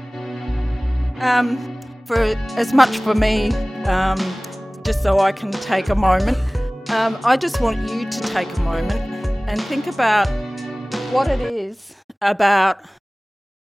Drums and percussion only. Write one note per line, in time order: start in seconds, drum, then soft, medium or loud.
2.16 kick loud
2.16 closed hi-hat medium
2.49 closed hi-hat medium
2.49 shaker medium
2.83 snare loud
2.83 clap loud
2.83 closed hi-hat medium
3.15 kick loud
3.15 shaker medium
3.51 kick medium
3.51 closed hi-hat medium
3.85 kick medium
3.85 shaker medium
4.17 snare loud
4.17 clap medium
4.17 closed hi-hat medium
4.52 shaker medium
4.86 kick loud
4.86 closed hi-hat medium
5.19 closed hi-hat medium
5.19 shaker medium
5.53 snare loud
5.53 clap loud
5.53 closed hi-hat medium
5.85 kick loud
5.85 shaker medium
6.20 kick medium
6.20 closed hi-hat medium
6.55 kick medium
6.55 shaker medium
6.86 snare loud
6.86 clap medium
6.86 closed hi-hat medium
7.22 shaker medium
7.55 kick loud
7.55 closed hi-hat medium
7.88 closed hi-hat medium
7.88 shaker medium
8.22 snare loud
8.22 clap loud
8.22 closed hi-hat medium
8.54 kick loud
8.54 shaker medium
8.90 kick medium
8.90 closed hi-hat medium
9.24 kick medium
9.24 shaker medium
9.56 snare loud
9.56 clap medium
9.56 closed hi-hat medium
9.91 shaker medium
10.25 kick loud
10.25 closed hi-hat medium
10.58 closed hi-hat medium
10.58 shaker medium
10.92 snare loud
10.92 clap loud
10.92 closed hi-hat medium
11.24 kick loud
11.24 snare soft
11.24 shaker medium